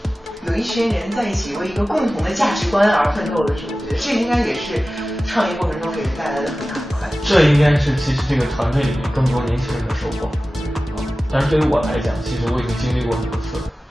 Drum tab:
CC |------------------------------------------------|------------------------------------------------|------------------------------------------------|------------------------------------------------|
HH |x--x--x--x--x--x--x--x--x--x--x--x--x--x--x--x--|x--x--x--x--x--x--x--x--x--x--x--x--x--x--x--x--|x--x--x--x--x--x--x--x--x--x--x--x--x--x--x--x--|x--x--x--x--x--x--x--x--x--x--x--x--x--x--x--x--|
CP |------------------------------------------------|------------------------------------------------|------------------------------------------------|------------------------------------------------|
SD |------------------------------------------------|------------------------------------------------|------------------------------------------------|------------------------------------o---o---o---|
BD |o-----------o-----------o-----------o-----------|o-----------o-----------o-----------o-----------|o-----------o-----------o-----------o-----------|o-----------o-----------o-----------------------|

CC |x-----------------------------------------------|------------------------------------------------|------------------------------------------------|------------------------------------------------|
HH |x--x--o--x--x--x--o--x--x--x--o--x--x--x--o--x--|x--o--o--x--x--x--o--x--x--x--o--x--x--x--o--x--|x--x--o--x--x--x--o--x--x--x--o--x--x--x--o--x--|x--o--o--x--x--x--o--x--x--x--o--x--x--x--o--x--|
CP |------------x-----------------------x-----------|------------x-----------------x-----x-----------|------------x-----------------------x-----------|------------x-----------------x-----x-----------|
SD |------------------------------------------------|------------------------------------------------|------------------------------------------------|------------------------------------------------|
BD |o-----------o-----------o-----------o-----------|o-----------o-----------o-----------o-----------|o-----------o-----------o-----------o-----------|o-----------o-----------o-----------o-----------|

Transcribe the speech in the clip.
有一群人在一起为一个共同的价值观而奋斗的时候，我觉得这应该也是创业过程中给人带来的很大的快乐。这应该是其实这个团队里面更多年轻人的收获。嗯，啊，但是对于我来讲，其实我已经经历过很多次，